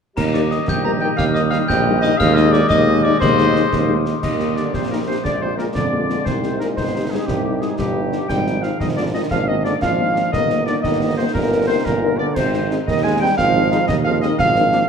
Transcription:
0.16 D#2 D#3 G3 G4 A#4 D#5 A#5, concert bass drum, snare, crash
0.34 G3 D#4 A#4 D5 D6, snare
0.51 G3 D#4 A#4 D#5 D#6, snare
0.68 A#1 G4 D#5 G5 G6, concert bass drum, snare
0.85 G3 D#4 A#4 A#5 A#6
1.01 G3 D#4 A#4 G5 G6
1.17 D#2 F5 F6, concert bass drum, snare
1.34 G3 D#4 A#4 D#5 D#6, snare
1.50 G3 D#4 A#4 F5 F6, snare
1.68 A#1 G4 D#5 G5 G6, concert bass drum, snare
1.86 G3 D#4 A#4
2.02 G3 D#4 A#4 D#5 D#6, snare
2.18 D#2 D#3 G#3 G#4 D#5 F5 F6, concert bass drum, snare, crash
2.35 G#3 D#4 G#4 D#5 D#6, snare
2.52 G#3 D#4 G#4 D5 D6, snare
2.69 D#2 G#4 D#5 D#6, concert bass drum, snare
2.88 G#3 D#4 G#4
3.04 G#3 D#4 G#4 D5 D6
3.20 D#2 G#4 C5 D#5 C6, concert bass drum, snare
3.38 G#3 D#4 G#4, snare
3.55 G#3 D#4 G#4, snare
3.73 D#2, concert bass drum, snare
3.89 G#3 D#4 G#4
4.06 G#3 D#4 G#4, snare
4.22 D#2 D#3 G3 A#3 D#5, concert bass drum, snare, crash
4.40 A#3 D#4 G4, snare
4.56 D3 A#3 D#4 G4 D5, snare
4.74 A#1 C3 C5, concert bass drum, snare
4.90 A#2 A#3 D#4 G4 A#4
5.07 C3 A#3 D#4 G4 C5
5.23 A#1 D3 G#3 D5, concert bass drum, snare
5.41 C3 A#3 F4 G#4 C5
5.58 A#2 A#3 F4 G#4 A#4, snare
5.74 F2 D3 D5, concert bass drum, snare
5.93 A#3 F4 G#4
6.09 A#3 F4 G#4, snare
6.25 C2 C3 D#4 C5, concert bass drum, snare
6.43 G3 D#4 G4, snare
6.59 A#2 G3 D#4 G4 A#4, snare
6.76 G1 C3 C5, concert bass drum, snare
6.95 G3 D#4 G4
7.11 G#2 G3 D#4 G4 G#4
7.27 C2 G2 G3 G4, concert bass drum, snare
7.45 G3 D#4 G4
7.61 G#2 G3 D#4 G4 G#4, snare
7.78 G1 G2 G4, concert bass drum, snare
7.96 G3 D#4 G4
8.12 G3 D#4 G4, snare
8.28 G#1 F3 G3 D#4 G5, concert bass drum, snare, crash
8.47 G#3 D#4 F4, snare
8.62 F3 G#3 D#4 F4 F5, snare
8.80 G#1 D#3 D#5, concert bass drum, snare
8.96 D3 G#3 D#4 F4 D5
9.13 D#3 G#3 D#4 F4 D#5
9.30 G#1 F3 A#3 D4 F5, concert bass drum, snare
9.48 D#3 A#3 D4 F4 D#5
9.64 D3 A#3 D4 F4 D5, snare
9.81 G#1 F3 F5, concert bass drum, snare
9.99 A#3 D4 F4
10.16 A#3 D4 F4, snare
10.32 G1 D#3 A#3 D#4 D#5, concert bass drum, snare
10.50 A#3 D#4 A#4, snare
10.66 D3 A#3 D#4 A#4 D5, snare
10.83 G1 D#3 D#5, concert bass drum, snare
11.01 A#3 D#4 A#4
11.17 C3 A#3 D#4 A#4 C5
11.34 G1 A#2 A#4, concert bass drum, snare
11.52 A#3 D#4 A#4
11.67 C3 A#3 D#4 A#4 C5
11.85 G1 A#2 A#4, concert bass drum, snare
12.03 A#3 D#4 A#4
12.19 D3 A#3 D#4 A#4 D5
12.35 G#1 C3 C5, concert bass drum, snare, crash
12.54 C4 D#4 G#4, snare
12.70 G#3 C4 D#4 G#4, snare
12.86 D#2 D#3 D#5, concert bass drum, snare
13.03 G#3 C4 D#4 G#4 G#5
13.20 G3 G#3 C4 D#4 G#4 G5
13.37 G#1 F3 F5, concert bass drum, snare
13.55 C4 D#4 G#4
13.71 G#3 C4 D#4 G#4, snare
13.87 D#2 D#3 D#5, concert bass drum, snare
14.05 F3 C4 D#4 G#4 F5
14.21 D#3 G#3 C4 D#4 G#4 D#5, snare
14.38 G#1 F3 F5, concert bass drum, snare
14.56 A#3 D4 A#4, snare
14.71 A#3 D4 A#4, snare

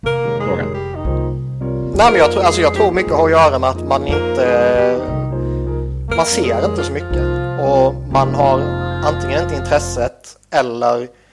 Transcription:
0.03 F1 A#3 A#4
0.24 D#3 G#3 C#4 G4 A#4
0.39 G#3 G#4
0.58 D#3 G#3 C#4 G4 A#4
0.72 G3 G4
0.94 D#3 D#4
1.04 C2 F3 A#3 D#4 G#4 C5
1.60 C3 G3 F4 A#4 C#5
1.83 D#2
1.93 E2 D#3 G#3 C#4 G4 A#4
2.05 F2 F3 A#3 D#4 G#4 A#4 C5
2.41 G#3 G#4
2.73 F3 G3 A#3 D#4 G4 G#4 C5
2.93 G#3 G#4, muted upright bass stroke
3.07 F2 D#3 G#3 C#4 G4 A#4
3.74 F3 A#3 D#4 G#4 D#5
4.08 F2 F3 A#3 D#4 G#4 A#4 C5
4.42 F3 G#3 A#3 D#4 G#4 C5
4.74 E2 G3 G4
4.96 D#3 D#4
5.08 C2
5.31 F3 A#3 D#4 G#4 C5
5.65 F3 A#3 D#4 G#4 A#4
6.08 F2 A#3 A#4
6.31 G3 C4 F4 A#4 C#5
6.42 G#3 G#4
6.63 D#3 G#3 C#4 G4 A#4
6.78 F3 F4
6.99 F3 F4
7.10 C2 F3 A#3 D#4 G#4 C5
7.64 G3 C4 F4 A#4 C#5
8.10 F1 F2 F3 G#3 A#3 D#4 G4
8.14 F4
8.46 A#4
8.53 D#5
8.61 G5
8.70 A#5
8.80 D#6
8.91 G6
9.02 A#6

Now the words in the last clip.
frågan. Nej, men jag, tror, alltså, jag tror mycket har att göra med att man inte... Man ser inte så mycket. Och man har antingen inte intresset eller